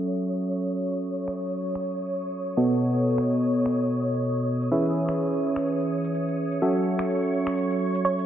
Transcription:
Already playing: F#3 C#4 F#4 A4 C#5 E5 D#6
0.09 shaker
0.33 shaker
0.43 shaker
0.57 shaker
0.80 shaker
0.91 shaker
1.04 shaker
1.28 finger snap, shaker
1.38 shaker
1.52 shaker
1.75 finger snap, shaker
1.86 shaker
1.99 shaker
2.23 shaker
2.34 shaker
2.47 shaker
2.57 B2 B3 F#4 A4 D#5
2.71 shaker
2.81 shaker
2.95 shaker
3.18 finger snap, shaker
3.29 shaker
3.42 shaker
3.66 finger snap, shaker
3.76 shaker
3.90 shaker
4.14 shaker
4.24 shaker
4.37 shaker
4.61 shaker
4.71 E3 C#4 G#4 B4 E5, shaker
4.85 shaker
5.09 finger snap, shaker
5.19 shaker
5.33 shaker
5.56 finger snap, shaker
5.67 shaker
5.80 shaker
6.04 shaker
6.15 shaker
6.28 shaker
6.52 shaker
6.62 F#3 C#4 F#4 A4 C#5 E5 C#6, shaker
6.76 shaker
6.99 finger snap, shaker
7.10 shaker
7.23 shaker
7.47 finger snap, shaker
7.58 shaker
7.71 shaker
7.95 shaker
8.05 C#5, shaker
8.19 shaker

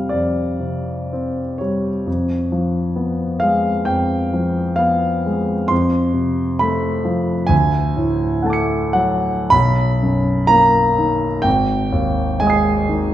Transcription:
Already playing: F2 C3 G3 C4 F5 G5
0.09 F2 D5
0.60 C3
1.13 C4
1.58 G3 C#5
2.06 F2
2.52 F3
2.96 B3
3.40 G#3 F5
3.85 F2 G5
4.34 F3
4.76 B3 F5
5.26 G#3
5.68 F2 C6
6.13 C3
6.59 A3 B5
7.05 F3
7.47 D2 G#5
7.96 A2
8.43 A3 F#5 A5
8.50 D6 C#7
8.93 F#3 F#5
9.50 B1 B5
10.02 F#2
10.47 A#3 A#5
10.98 D#3
11.42 G#1 G5
11.92 D#2
12.40 G#3 D#5 G#5
12.47 D#6 C7
12.89 D#3

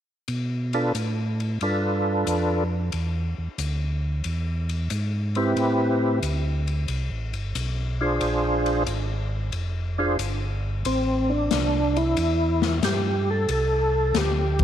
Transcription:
0.28 B2, ride
0.73 D4 F4 A4 B4, ride
0.95 A2, hi-hat pedal, ride
1.40 ride
1.61 G2 D4 F4 A4 B4, ride
2.27 F2, hi-hat pedal, ride
2.92 E2, ride
3.38 E2
3.58 D2, hi-hat pedal, ride
4.24 E2, ride
4.69 ride
4.90 G#2, hi-hat pedal, ride
5.35 C4 E4 G4 B4, ride
5.56 A2, ride
6.22 D2, hi-hat pedal, ride
6.67 ride
6.88 C2, ride
7.10 A1
7.33 G1, ride
7.55 B1, hi-hat pedal, ride
8.01 D4 F4 G#4 C5
8.21 A#1, ride
8.66 ride
8.87 G#1, hi-hat pedal, ride
9.52 F1, ride
9.98 D4 F4 G#4 C5
10.19 G1, hi-hat pedal, ride
10.85 A1 C4, ride
11.30 D4
11.51 C2, snare, hi-hat pedal, ride
11.96 E4, ride
12.17 E2, ride
12.62 snare
12.82 G2 G4, snare, hi-hat pedal, ride
13.31 A4
13.48 C2 A4, ride
14.14 D2 G4, snare, hi-hat pedal, ride
14.59 kick, ride

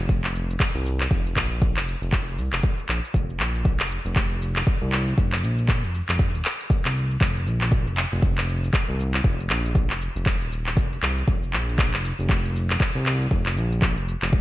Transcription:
0.00 F1
0.09 kick, cabasa
0.24 clap, cabasa
0.35 cabasa
0.50 cabasa
0.60 kick, clap, cabasa
0.75 C2
0.86 cabasa
1.00 clap, cabasa
1.11 F1, kick, cabasa
1.26 cabasa
1.36 A#1, kick, clap, cabasa
1.52 cabasa
1.62 kick, cabasa
1.76 F1, clap, cabasa
1.88 cabasa
2.02 F1, cabasa
2.12 kick, clap, cabasa
2.28 cabasa
2.38 C2, cabasa
2.53 F1, clap, cabasa
2.63 kick, cabasa
2.79 cabasa
2.89 A#1, clap, cabasa
3.04 cabasa
3.14 F1, kick, cabasa
3.30 cabasa
3.39 A#1, clap, cabasa
3.55 cabasa
3.65 kick, cabasa
3.80 F1, clap, cabasa
3.91 cabasa
4.05 F1, cabasa
4.16 kick, clap, cabasa
4.31 cabasa
4.42 cabasa
4.56 clap, cabasa
4.67 kick, cabasa
4.81 C2
4.92 clap, cabasa
5.08 cabasa
5.18 F1, kick, cabasa
5.32 clap, cabasa
5.43 A#1, cabasa
5.58 cabasa
5.68 kick, clap, cabasa
5.83 F1, cabasa
5.95 cabasa
6.09 F1, clap, cabasa
6.19 kick, cabasa
6.34 D#1, cabasa
6.45 clap, cabasa
6.60 cabasa
6.70 kick, cabasa
6.85 C2, clap, cabasa
6.96 cabasa
7.11 cabasa
7.21 F1, kick, clap, cabasa
7.37 cabasa
7.47 A#1, cabasa
7.61 clap, cabasa
7.72 kick, cabasa
7.87 F1, cabasa
7.97 clap, cabasa
8.12 F1, cabasa
8.22 kick, cabasa
8.38 clap, cabasa
8.49 cabasa
8.64 cabasa
8.73 kick, clap, cabasa
8.88 C2
9.00 cabasa
9.14 clap, cabasa
9.24 F1, kick, cabasa
9.40 cabasa
9.50 A#1, clap, cabasa
9.66 cabasa
9.75 kick, cabasa
9.90 F1, clap, cabasa
10.01 cabasa
10.16 F1, cabasa
10.26 kick, clap, cabasa
10.41 D#1, cabasa
10.52 cabasa
10.66 clap, cabasa
10.77 F1, kick, cabasa
10.93 cabasa
11.02 C2, clap, cabasa
11.18 cabasa
11.28 F1, kick, cabasa
11.43 cabasa
11.53 A#1, clap, cabasa
11.69 cabasa
11.78 kick, clap, cabasa
11.93 F1, clap, cabasa
12.05 cabasa
12.19 F1, cabasa
12.29 kick, clap, cabasa
12.45 cabasa
12.56 cabasa
12.70 clap, cabasa
12.80 kick, clap, cabasa
12.95 C2
13.06 clap, cabasa
13.22 cabasa
13.31 F1, kick, cabasa
13.46 clap, cabasa
13.57 A#1, cabasa
13.72 cabasa
13.82 kick, clap, cabasa
13.97 F1, cabasa
14.08 cabasa
14.22 F1, clap, cabasa
14.33 kick, cabasa

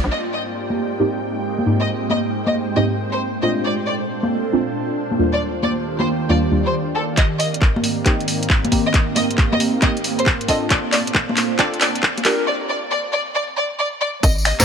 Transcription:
Already playing: F4 D5 G5
0.04 A#1
0.11 G#2 G#3 A#3 C4 D#4 G4 D#5
0.34 D#5
0.45 C5
0.70 high conga
1.00 G#2 A#3 C4 D#4 G4
1.59 high conga
1.66 G#2 A#3 C4 D#4 G4
1.80 D#5
2.10 D#5, high conga
2.47 D#5, high conga
2.76 G#2 A#3 C4 D#4 G4 D#5, high conga
3.13 C5
3.42 A#2 A3 C4 D4 F4 D#5
3.64 A#2 D4 F4 A4 D5
3.87 D5
4.23 high conga
4.53 A#2 A3 C4 D4 F4
5.11 high conga
5.19 D#2 G3 A#3 D4 F4
5.33 D5
5.41 D#3 A#3 D4 G4
5.60 D5, high conga
6.00 C5, high conga
6.22 F5 G5
6.29 D#2 G3 A#3 D4 F4 D5, high conga
6.51 D#2 G3 A#3 D4 F4
6.66 C5
6.95 A4
7.17 G#2 C4 D#4 G4 A#4 D#5, kick, clap, closed hi-hat
7.34 A#3
7.39 D#5, open hi-hat
7.54 closed hi-hat
7.62 kick, clap
7.76 high conga
7.84 open hi-hat
8.05 A#3 C4 D#4 G4, kick, clap, closed hi-hat
8.21 closed hi-hat
8.28 open hi-hat
8.43 closed hi-hat
8.50 kick, clap
8.65 closed hi-hat, high conga
8.72 A#3 C4 D#4 G4, kick, open hi-hat
8.86 D#5
8.94 kick, clap, closed hi-hat
9.16 D#5, open hi-hat, high conga
9.31 closed hi-hat
9.38 kick, clap
9.52 D#5, high conga
9.60 open hi-hat
9.82 A#3 C4 D#4 G4 D#5, kick, clap, closed hi-hat, high conga
9.97 closed hi-hat
10.04 open hi-hat
10.19 C5, closed hi-hat
10.26 kick, clap
10.41 closed hi-hat
10.48 C4 D4 F4 A4 D#5, kick, open hi-hat
10.70 A#2 D4 F4 A4 C5 D5, kick, clap, closed hi-hat
10.92 D5, clap, open hi-hat
11.06 D5, closed hi-hat
11.15 kick, clap
11.29 high conga
11.37 clap, open hi-hat
11.53 A5
11.59 C4 D4 F4 A4 D5, kick, clap, closed hi-hat
11.74 closed hi-hat
11.81 D5, clap, open hi-hat
11.95 closed hi-hat
12.03 kick, clap
12.18 closed hi-hat, high conga
12.25 D4 F4 G4 A#4, kick, clap, open hi-hat
12.47 D5
12.69 D5
12.91 D5
13.13 D5
13.35 D5
13.57 D5
13.79 D5
14.01 D5
14.23 G#1 C4 D#4 G4 A#4 D#5, kick, closed hi-hat, tambourine
14.38 tambourine
14.45 D#5, finger snap, open hi-hat
14.60 G#2, finger snap, snare, closed hi-hat, tambourine

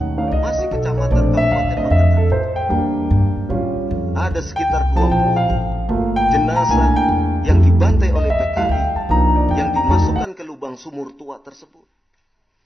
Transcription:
Already playing: D#2 A3 C#4 D#4 F#5
0.17 A3 C#4 D#4 F5
0.28 C#2 D5
0.33 D#5
0.58 F#4, muted upright bass stroke
0.71 B1 A4
0.98 C#5
1.11 A#1 A3 C4 D4 D5
1.37 E5
1.51 D2 F5
1.64 A#1
1.77 A1 A3 C4 D4 D#5
1.90 F2 E5
2.17 A4
2.30 A2 C5
2.56 G5
2.69 E2 G3 A#3 D4
3.11 G2
3.36 muted upright bass stroke
3.49 A2 G3 C#4 F4
3.76 muted upright bass stroke
3.91 F2
4.31 D2
4.56 G5
4.70 C2
4.95 F3 C4 E4 A5
5.10 A#1 G5
5.36 F5
5.50 A1
5.89 G1 A3 A#3 F4
6.16 G5
6.29 A#1
6.56 A#5
6.69 C2 A3 A#3 D4 E4 G#5
6.95 G5, muted upright bass stroke
7.09 E2
7.48 F2 G3 A3 E4
7.90 C2
8.15 D#5
8.30 E2 E5
8.56 G3 A3 E4 F5
8.69 D2 G5
8.95 A5, muted upright bass stroke
9.09 C2 F3 A#3 D4 D#4 A#5
9.36 D5
9.49 E2 G5
9.76 A#5
9.88 F2 F#3 A3 D#4 A5
10.02 D#2
10.16 C2 F#5

